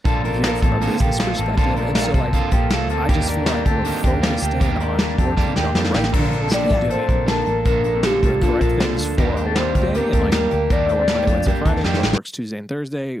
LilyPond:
<<
  \new Staff \with { instrumentName = "Soft synth lead" } { \time 4/4 \key bes \major \tempo 4 = 158 r1 | r1 | r1 | r1 |
r4 d''4 c''4 bes'4 | bes'4 g'4 f'4. r8 | r4 c''4 bes'4 bes'4 | d''2 r2 | }
  \new Staff \with { instrumentName = "Clean electric guitar" } { \time 4/4 \key bes \major <d' a'>8 <d' bes'>8 <d' bes'>8 <c' a'>4 <bes g'>8 <a f'>8 <c' a'>8 | <d' a'>8 <d' bes'>8 <d' bes'>8 <c' a'>4 <bes g'>8 <a f'>8 <c' a'>8 | <bes g'>8 <d' bes'>8 <d' bes'>8 <c' a'>4 <bes g'>8 <bes f'>8 <bes g'>8 | <bes g'>8 <d' bes'>8 <d' bes'>8 <c' a'>4 <bes g'>8 <bes f'>8 <bes g'>8 |
<d' bes'>8. <c' a'>16 <bes g'>8 <a f'>8 <d' a'>8 <d' bes'>8 <d' a''>4 | <d' bes'>8. <c' a'>16 <bes g'>8 <a f'>8 <d' a'>8 <d' bes'>8 <d' a'>4 | <d' bes'>8. <c' a'>16 <bes g'>8 <a f'>8 <bes g'>8 <c' a'>8 <bes g'>4 | <d' bes'>8. <c' a'>16 <bes g'>8 <a f'>8 <bes g'>8 <c' a'>8 <bes g'>4 | }
  \new Staff \with { instrumentName = "Clean electric guitar" } { \time 4/4 \key bes \major <bes, d f bes f' a'>8 <f bes f' a'>8 <f bes f' a'>8 <f bes f' a'>8 <bes, d f bes f' a'>8 <f bes f' a'>8 <f bes f' a'>8 <f bes f' a'>8 | <bes, d f bes f' a'>8 <f bes f' a'>8 <f bes f' a'>8 <f bes f' a'>8 <bes, d f bes f' a'>8 <f bes f' a'>8 <f bes f' a'>8 <f bes f' a'>8 | <ees g bes d' g'>8 <bes d' g'>8 <g bes d' g'>8 <bes d' g'>8 <ees g bes d' g'>8 <bes d' g'>8 <g bes d' g'>8 <bes d' g'>8 | <ees g bes d' g'>8 <bes d' g'>8 <g bes d' g'>8 <bes d' g'>8 <ees g bes d' g'>8 <bes d' g'>8 <g bes d' g'>8 <bes d' g'>8 |
<bes, d f bes d' a'>8 <f bes d' a'>8 <bes, d f bes d' a'>8 <f bes d' a'>8 <f bes d' a'>8 <f bes d' a'>8 <bes, d f bes d' a'>8 <f bes d' a'>8 | <bes, d f bes d' a'>8 <f bes d' a'>8 <bes, d f bes d' a'>8 <f bes d' a'>8 <f bes d' a'>8 <f bes d' a'>8 <bes, d f bes d' a'>8 <f bes d' a'>8 | <ees g bes d' g'>8 <bes d' g'>8 <ees g bes d' g'>8 <bes d' g'>8 <g bes d' g'>8 <bes d' g'>8 <ees g bes d' g'>8 <bes d' g'>8 | <ees g bes d' g'>8 <bes d' g'>8 <ees g bes d' g'>8 <bes d' g'>8 <g bes d' g'>8 <bes d' g'>8 <ees g bes d' g'>8 <bes d' g'>8 | }
  \new Staff \with { instrumentName = "Picked electric bass" } { \clef bass \time 4/4 \key bes \major bes,,4. a,,8. r16 bes,,4 a,,8 | bes,,4. c,8. r16 bes,,8 c,8 d,8 | ees,4. d,8. r16 ees,4 d,8 | ees,4. f,8. r16 ees,8 f,8 a,,8 |
bes,,4. a,,8. r16 bes,,4 a,,8 | bes,,4. c,8. r16 bes,,8 c,8 d,8 | ees,4. d,8. r16 ees,4 d,8 | ees,4. f,8. r16 ees,8 f,8 a,,8 | }
  \new DrumStaff \with { instrumentName = "Drums" } \drummode { \time 4/4 <hh bd>8 hh8 <hh sn>8 <hh bd>8 hh8 <hh bd>8 <hh sn>8 hh8 | <hh bd>8 hh8 <hh sn>8 <hh bd>8 <hh bd>8 <hh bd>8 <hh sn>8 hh8 | <hh bd>8 hh8 <hh sn>8 <hh bd>8 hh8 <hh bd>8 <hh sn>8 hh8 | <hh bd>8 hh8 <hh sn>8 <hh bd>8 <bd sn>8 sn8 sn16 sn16 sn16 sn16 |
<cymc bd>8 hh8 <hh sn>8 <hh bd>8 hh8 <hh bd>8 <hh sn>8 hh8 | <hh bd>8 hh8 <hh sn>8 <hh bd>8 <hh bd>8 <hh bd>8 <hh sn>8 hh8 | <hh bd>8 hh8 <hh sn>8 <hh bd>8 hh8 <hh bd>8 <hh sn>8 hh8 | <hh bd>8 hh8 <hh sn>8 <hh bd>8 <hh bd>8 <hh bd>8 sn16 sn16 sn16 sn16 | }
>>